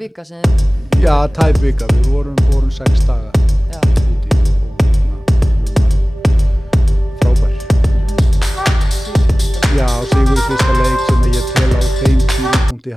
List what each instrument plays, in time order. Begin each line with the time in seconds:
0.44 ambient pad G4, kick, closed hi-hat
0.58 closed hi-hat
0.67 ambient pad A5
0.81 ambient pad D5
0.93 kick, closed hi-hat
1.07 closed hi-hat
1.41 kick, closed hi-hat
1.55 kick, closed hi-hat
1.79 closed hi-hat
1.89 kick, closed hi-hat
2.04 closed hi-hat
2.38 kick, closed hi-hat
2.52 closed hi-hat
2.86 kick, closed hi-hat
3.00 closed hi-hat
3.34 kick, closed hi-hat
3.49 closed hi-hat
3.73 closed hi-hat
3.83 kick, closed hi-hat
3.97 kick, closed hi-hat
4.31 kick, closed hi-hat
4.45 closed hi-hat
4.80 kick, closed hi-hat
4.94 closed hi-hat
5.28 kick, closed hi-hat
5.42 kick, closed hi-hat
5.67 closed hi-hat
5.76 kick, closed hi-hat
5.91 closed hi-hat
6.25 kick, closed hi-hat
6.39 closed hi-hat
6.73 kick, closed hi-hat
6.88 closed hi-hat
7.22 kick, closed hi-hat
7.36 closed hi-hat
7.60 closed hi-hat
7.70 kick, closed hi-hat
7.84 kick, closed hi-hat
8.09 closed hi-hat
8.18 kick, closed hi-hat, tambourine
8.33 closed hi-hat, tambourine
8.42 clap, open hi-hat, tambourine
8.57 muted trumpet G4, tambourine
8.66 kick, clap, closed hi-hat, tambourine
8.81 closed hi-hat, tambourine
8.91 open hi-hat, tambourine
9.05 tambourine
9.15 kick, closed hi-hat, tambourine
9.29 kick, closed hi-hat
9.39 open hi-hat, tambourine
9.54 closed hi-hat, tambourine
9.63 kick, clap, closed hi-hat, tambourine
9.78 closed hi-hat
9.88 open hi-hat, tambourine
10.02 tambourine
10.11 muted trumpet G4, kick, closed hi-hat, tambourine
10.26 muted trumpet G4, closed hi-hat, tambourine
10.36 muted trumpet A#4, open hi-hat, tambourine
10.50 muted trumpet C5, tambourine
10.60 kick, clap, closed hi-hat, tambourine
10.75 closed hi-hat, tambourine
10.84 open hi-hat, tambourine
10.98 tambourine
11.09 kick, closed hi-hat, tambourine
11.23 closed hi-hat
11.33 open hi-hat, tambourine
11.47 closed hi-hat, tambourine
11.57 kick, clap, closed hi-hat, tambourine
11.71 kick, closed hi-hat
11.81 open hi-hat, tambourine
11.96 tambourine
12.05 kick, closed hi-hat, tambourine
12.19 closed hi-hat, tambourine
12.29 clap, open hi-hat, tambourine
12.44 muted trumpet G4, tambourine
12.54 kick, clap, closed hi-hat, tambourine